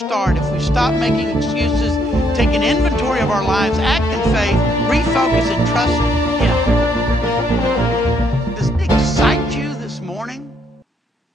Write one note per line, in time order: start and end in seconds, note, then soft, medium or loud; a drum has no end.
0.07 0.26 C4 loud
0.07 0.27 C5 medium
0.24 0.32 D2 loud
0.24 0.32 D2 medium
0.24 0.32 D2 loud
0.24 1.03 D3 loud
0.24 0.31 A3 loud
0.24 0.79 D4 loud
0.24 4.48 A4 medium
0.24 4.47 D5 medium
0.24 0.80 D5 loud
0.24 0.79 D5 loud
0.24 4.48 A5 medium
0.24 taiko medium
0.39 0.45 D2 medium
0.39 0.45 D4 medium
0.53 0.58 D2 medium
0.53 0.59 D2 medium
0.53 0.58 F4 medium
0.66 0.72 D2 loud
0.66 0.72 A3 loud
0.66 taiko loud
0.77 0.85 D2 medium
0.77 0.86 D2 medium
0.77 0.85 D4 medium
0.77 1.31 E4 loud
0.77 1.34 E5 loud
0.93 0.98 D2 medium
0.93 0.99 F4 medium
1.05 1.12 D2 loud
1.05 1.12 D2 medium
1.05 1.11 A3 medium
1.19 1.25 D2 medium
1.19 1.25 D4 medium
1.32 1.38 D2 loud
1.32 1.39 D2 loud
1.32 1.39 A3 medium
1.32 2.12 D4 loud
1.32 2.13 D5 loud
1.32 2.12 D5 loud
1.46 1.51 D2 medium
1.46 1.52 D4 medium
1.59 1.65 D2 medium
1.59 1.66 D2 medium
1.59 1.66 F4 medium
1.59 taiko low medium
1.72 1.78 D2 loud
1.72 1.79 A3 loud
1.72 taiko medium
1.87 taiko low medium
1.99 2.05 D2 medium
1.99 2.06 F4 medium
2.12 2.18 D2 loud
2.12 2.19 D2 loud
2.12 2.19 A3 loud
2.12 2.39 C4 loud
2.12 2.39 C5 loud
2.12 2.39 C5 medium
2.12 taiko medium
2.26 taiko low medium
2.39 2.45 D2 loud
2.39 2.46 D2 loud
2.39 2.45 A3 medium
2.39 2.91 D4 loud
2.39 2.93 D5 loud
2.39 taiko loud
2.53 2.58 D2 medium
2.53 2.59 D4 medium
2.66 2.72 D2 medium
2.66 2.72 F4 medium
2.79 2.85 D2 loud
2.79 2.85 A3 loud
2.79 taiko loud
2.91 2.98 D2 medium
2.91 2.99 D2 medium
2.91 3.09 A3 loud
2.91 2.98 D4 medium
2.91 3.10 A4 loud
2.91 3.11 A4 loud
3.06 3.12 D2 medium
3.06 3.28 C4 loud
3.06 3.11 F4 medium
3.06 3.28 C5 medium
3.11 3.29 C5 loud
3.19 3.25 D2 loud
3.19 3.24 A3 loud
3.27 3.45 A#3 loud
3.27 3.46 A#4 medium
3.27 3.46 A#4 loud
3.33 3.39 D2 medium
3.33 3.38 D4 medium
3.44 3.51 D2 loud
3.44 3.52 D2 loud
3.44 3.96 A3 loud
3.44 3.51 A3 loud
3.44 3.96 A4 loud
3.44 3.99 A4 loud
3.59 3.65 D2 medium
3.59 3.64 D4 medium
3.72 3.78 D2 medium
3.72 3.78 F4 medium
3.72 taiko low medium
3.85 3.92 D2 loud
3.85 3.91 A3 loud
3.85 taiko medium
3.97 4.15 A3 loud
3.97 4.15 A4 loud
3.97 4.17 A4 loud
3.97 taiko low medium
4.12 4.18 D2 medium
4.12 4.34 A#3 loud
4.12 4.18 F4 medium
4.16 4.34 A#4 loud
4.16 4.35 A#4 loud
4.25 4.30 D2 loud
4.25 4.31 D2 loud
4.25 4.31 A3 loud
4.25 taiko loud
4.33 4.52 C4 loud
4.33 4.52 C5 loud
4.33 4.53 C5 loud
4.39 taiko low medium
4.50 4.57 A#1 loud
4.50 4.57 A#2 loud
4.50 4.57 A#3 loud
4.50 5.04 D4 loud
4.50 8.64 D5 loud
4.50 5.05 D5 loud
4.50 5.06 D5 loud
4.50 8.64 A#5 loud
4.50 taiko loud
4.65 4.71 A#2 medium
4.65 4.71 D4 medium
4.65 taiko rim medium
4.78 4.83 A#1 medium
4.78 4.84 A#1 medium
4.78 4.84 A#2 loud
4.78 4.84 F4 medium
4.92 4.97 A#2 loud
4.92 4.97 A#3 loud
4.92 taiko loud
5.05 5.10 A#1 medium
5.05 5.11 A#1 medium
5.05 5.11 A#2 medium
5.05 5.11 D4 loud
5.05 5.59 E4 loud
5.05 5.57 E5 loud
5.05 5.59 E5 loud
5.18 5.24 A#2 loud
5.18 5.25 F4 loud
5.32 5.37 A#1 loud
5.32 5.37 A#2 loud
5.32 5.37 A#3 loud
5.45 5.50 A#2 medium
5.45 5.51 D4 medium
5.58 5.64 A#1 loud
5.58 5.64 A#2 loud
5.58 5.64 A#3 loud
5.58 6.39 D4 loud
5.58 6.38 D5 loud
5.58 6.17 D5 loud
5.72 5.78 A#2 loud
5.72 5.77 D4 medium
5.85 5.91 A#1 medium
5.85 5.92 A#1 loud
5.85 5.91 A#2 loud
5.85 5.91 F4 loud
5.85 taiko low medium
5.99 6.04 A#2 loud
5.99 6.05 A#3 loud
5.99 taiko loud
6.13 taiko low medium
6.25 6.31 A#2 loud
6.25 6.31 F4 loud
6.39 6.45 A#1 loud
6.39 6.46 A#1 loud
6.39 6.45 A#2 loud
6.39 6.45 A#3 loud
6.39 6.67 C4 loud
6.39 6.67 C5 loud
6.39 taiko loud
6.54 taiko low medium
6.66 6.72 A#1 loud
6.66 6.73 A#1 loud
6.66 6.72 A#2 loud
6.66 6.73 A#3 loud
6.66 7.06 D4 loud
6.66 7.22 D5 loud
6.66 taiko loud
6.80 6.86 A#2 loud
6.80 6.87 D4 medium
6.93 7.00 A#1 medium
6.93 7.00 A#1 loud
6.93 6.99 A#2 loud
6.93 7.00 F4 loud
7.07 7.13 A#2 loud
7.07 7.14 A#3 loud
7.07 taiko loud
7.21 7.27 A#1 medium
7.21 7.28 A#1 medium
7.21 7.27 A#2 loud
7.21 7.40 A#3 loud
7.21 7.28 D4 loud
7.21 7.40 A#4 loud
7.35 7.41 A#2 loud
7.35 7.42 F4 medium
7.39 7.59 D4 loud
7.39 7.58 D5 loud
7.49 7.54 A#1 loud
7.49 7.55 A#1 loud
7.49 7.55 A#2 loud
7.49 7.55 A#3 loud
7.58 7.77 C4 loud
7.58 7.76 C5 loud
7.58 7.77 C5 loud
7.63 7.68 A#2 medium
7.63 7.69 D4 medium
7.76 7.83 A#1 loud
7.76 7.82 A#2 loud
7.76 8.32 A#3 loud
7.76 7.84 A#3 loud
7.76 8.32 A#4 loud
7.76 8.33 A#4 loud
7.90 7.96 A#2 medium
7.90 7.97 D4 medium
7.90 taiko rim soft
8.05 8.11 A#1 medium
8.05 8.10 A#2 medium
8.05 8.11 F4 medium
8.05 taiko low medium
8.18 8.24 A#2 loud
8.18 8.25 A#3 loud
8.18 taiko loud
8.33 taiko mid loud
8.46 8.52 A#2 medium
8.46 8.53 F4 medium
8.46 taiko high loud
8.61 8.67 A#1 loud
8.61 8.66 A#2 loud
8.61 8.67 A#3 medium
8.61 taiko mid loud
8.75 taiko low loud
8.89 9.05 D2 loud
8.89 9.02 D2 loud
8.89 9.05 D3 loud
8.89 9.12 F3 loud
8.89 9.05 D4 loud
8.89 9.05 F4 loud
8.89 9.05 A4 loud
8.89 9.05 F5 loud
8.89 9.06 F5 loud
8.89 9.05 A5 loud
8.89 taiko loud
9.16 9.49 D2 loud
9.16 9.42 D2 loud
9.16 9.43 D3 loud
9.16 9.49 D4 loud
9.16 9.49 F4 loud
9.16 9.48 A4 loud
9.16 9.48 F5 loud
9.16 9.49 F5 loud
9.16 9.48 A5 loud
9.16 taiko loud